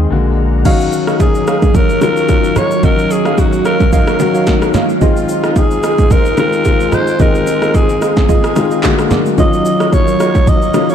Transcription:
Already playing: grand piano D#3 G#3 C4 F4 G#4, alto saxophone D#4, string machine G#4
0.10 sub bass A#1, grand piano D3 G#3 A#3 F#4, string machine D5 F#5 A#5
0.65 grand piano D#3 F#3 C#4 F5, string machine F#3 D#4 A#4 C#5 F5, synth stab F#4 C#5 D#5 F5, alto saxophone F#4, kick, crash, low conga, shaker
0.81 shaker
0.93 shaker
1.07 synth stab F#4 C#5 D#5 F5, cross-stick, shaker
1.20 alto saxophone G#4, kick, high bongo, shaker
1.35 shaker
1.47 synth stab F#4 C#5 D#5 F5, cross-stick, shaker
1.62 kick, low bongo, shaker
1.75 alto saxophone A#4, kick, low conga, shaker
1.89 shaker
2.01 grand piano D#3 F#3 C#4 F4, alto saxophone A#4, cross-stick, high bongo, low bongo, shaker
2.17 shaker
2.29 kick, high bongo, shaker
2.44 shaker
2.56 synth stab F#4 C#5 D#5 F5, alto saxophone C#5, cross-stick, low conga, shaker
2.71 shaker
2.83 grand piano D#3 F#3 C#4 D#4, synth stab F#4 C#5 D#5 F5, alto saxophone A#4, kick, low conga, shaker
2.99 shaker
3.11 alto saxophone G#4, shaker
3.25 synth stab F#4 C#5 D#5 F5, cross-stick, shaker
3.38 alto saxophone F#4, kick, high bongo, shaker
3.53 shaker
3.65 synth stab F#4 C#5 D#5 F5, alto saxophone A#4, cross-stick, shaker
3.80 kick, low bongo, shaker
3.92 synth stab F#4 C#5 D#5 F5, alto saxophone A#4, kick, low conga, shaker
4.07 cross-stick, shaker
4.19 grand piano D#3 F#3 C#4 F#4, high bongo, low bongo, shaker
4.34 synth stab F#4 C#5 D#5 F5, shaker
4.47 kick, snare, high bongo, shaker
4.62 cross-stick, shaker
4.74 synth stab F#4 C#5 D#5 F5, snare, low conga, shaker
4.89 shaker
5.01 grand piano D#3 G#3 C4 F4, synth stab F4 G#4 D#5, string machine F4 G#4 C5, alto saxophone F4, kick, low conga, shaker
5.17 shaker
5.29 shaker
5.44 synth stab F4 G#4 D#5, cross-stick, shaker
5.56 alto saxophone G#4, kick, high bongo, shaker
5.71 shaker
5.83 synth stab F4 G#4 D#5, cross-stick, shaker
5.98 kick, low bongo, shaker
6.11 alto saxophone A#4, kick, low conga, shaker
6.26 shaker
6.37 grand piano D#3 G#3 C4 F4, alto saxophone A#4, cross-stick, high bongo, low bongo, shaker
6.53 shaker
6.65 kick, high bongo, shaker
6.80 shaker
6.92 synth stab F4 G#4 D#5, alto saxophone C5, cross-stick, low conga, shaker
7.07 shaker
7.19 grand piano D#3 G#3 C4 D#4, synth stab F4 G#4 D#5, alto saxophone A#4, kick, low conga, shaker
7.35 shaker
7.47 low bongo, shaker
7.62 synth stab F4 G#4 D#5, cross-stick, shaker
7.74 alto saxophone G#4, kick, high bongo, shaker
7.89 shaker
8.01 synth stab F4 G#4 D#5, alto saxophone G#4, cross-stick, shaker
8.17 kick, snare, low bongo, shaker
8.29 synth stab F4 G#4 D#5, kick, low conga, shaker
8.44 cross-stick, shaker
8.56 grand piano D#3 G#3 C4 F4, cross-stick, high bongo, low bongo, shaker
8.71 synth stab F4 G#4 D#5, shaker
8.83 grand piano D3 G#3 A#3 F#4, string machine F#3 D4 A#4 F5, kick, snare, clap, high bongo, shaker
8.99 cross-stick, shaker
9.10 synth stab F#4 G#4 A#4 D5, snare, low conga, shaker
9.26 shaker
9.38 grand piano D#3 F#3 C#4 F4, string machine D#4 C#5 F5, synth stab F4 F#4 C#5 D#5, alto saxophone D#5, kick, low conga, shaker
9.53 shaker
9.66 shaker
9.80 synth stab F4 F#4 C#5 D#5, cross-stick, shaker
9.93 alto saxophone C#5, kick, high bongo, shaker
10.08 shaker
10.20 synth stab F4 F#4 C#5 D#5, cross-stick, shaker
10.35 kick, low bongo, shaker
10.47 alto saxophone D#5, kick, low conga, shaker
10.62 shaker
10.74 grand piano D#3 F#3 C#4 F4, cross-stick, high bongo, low bongo, shaker
10.89 alto saxophone C#5, shaker

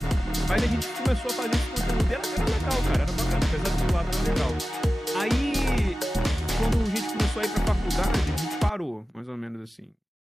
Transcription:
Already playing: analog synth pad D#4 F#4 F5, string section D#4 F#4 F5
0.00 wobble bass D#1, snare, closed hi-hat, cabasa
0.11 wobble bass D#1, kick, closed hi-hat, ride, cabasa
0.34 open hi-hat, ride, cabasa
0.48 wobble bass D#1, closed hi-hat, cabasa
0.58 wobble bass D#2, kick, snare, closed hi-hat, ride, cabasa
0.71 closed hi-hat
0.82 open hi-hat, ride, cabasa
0.95 snare, cabasa
1.05 kick, closed hi-hat, ride, cabasa
1.29 open hi-hat, ride, cabasa
1.42 snare, closed hi-hat, cabasa
1.53 kick, snare, closed hi-hat, ride, cabasa
1.66 ride
1.76 wobble bass D#1, open hi-hat, ride, cabasa
1.89 cross-stick, closed hi-hat, ride, cabasa
2.00 kick, closed hi-hat, ride, cabasa
2.24 cross-stick, open hi-hat, ride, cabasa
2.37 wobble bass D#1, closed hi-hat, cabasa
2.47 wobble bass D#2, kick, snare, closed hi-hat, open hi-hat, cabasa
2.60 closed hi-hat
2.71 wobble bass F1, snare, open hi-hat, ride, cabasa
2.84 snare, cabasa
2.94 kick, closed hi-hat, ride, cabasa
3.08 open hi-hat
3.18 wobble bass F1, open hi-hat, ride, cabasa
3.30 closed hi-hat, cabasa
3.42 wobble bass F1, kick, snare, closed hi-hat, ride, cabasa
3.65 wobble bass D#1, cross-stick, open hi-hat, ride, cabasa
3.78 snare, closed hi-hat, cabasa
3.89 wobble bass D#1, analog synth pad G#5, kick, closed hi-hat, ride, cabasa
4.13 open hi-hat, ride, cabasa
4.25 wobble bass D#1, marimba A#4, closed hi-hat, cabasa
4.33 wobble bass D#2, marimba A#4, string section F#5, kick, snare, closed hi-hat, ride, cabasa
4.49 closed hi-hat
4.60 open hi-hat, ride, cabasa
4.73 snare, cabasa
4.83 marimba A#4, kick, closed hi-hat, ride, cabasa
5.07 marimba A#4, open hi-hat, ride, cabasa
5.20 snare, closed hi-hat, cabasa
5.31 kick, snare, closed hi-hat, ride, cabasa
5.44 ride
5.54 wobble bass D#1, open hi-hat, ride, cabasa
5.67 cross-stick, closed hi-hat, ride, cabasa
5.78 kick, closed hi-hat, ride, cabasa
6.01 marimba C#5, cross-stick, open hi-hat, ride, cabasa
6.15 wobble bass D#1, marimba C#5, closed hi-hat, cabasa
6.25 wobble bass D#2, kick, snare, closed hi-hat, open hi-hat, cabasa
6.38 closed hi-hat
6.48 wobble bass D#1, snare, open hi-hat, ride, cabasa
6.62 snare, cabasa
6.72 kick, closed hi-hat, ride, cabasa
6.86 open hi-hat
6.96 open hi-hat, ride, cabasa
7.09 closed hi-hat, cabasa
7.20 kick, snare, closed hi-hat, ride, cabasa
7.43 cross-stick, open hi-hat, ride, cabasa
7.56 wobble bass D#1, snare, closed hi-hat, cabasa
7.67 wobble bass D#1, kick, closed hi-hat, ride, cabasa
7.91 open hi-hat, ride, cabasa
8.04 wobble bass D#1, closed hi-hat, cabasa
8.14 wobble bass D#2, kick, snare, closed hi-hat, ride, cabasa
8.27 closed hi-hat
8.38 open hi-hat, ride, cabasa
8.51 snare, cabasa
8.61 kick, closed hi-hat, ride, cabasa

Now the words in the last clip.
Mas a gente começou a fazer esse conteúdo. Era, era legal, cara. Era bacana. Apesar de zoado, era legal. Aí, quando a gente começou a ir pra faculdade, a gente parou, mais ou menos assim.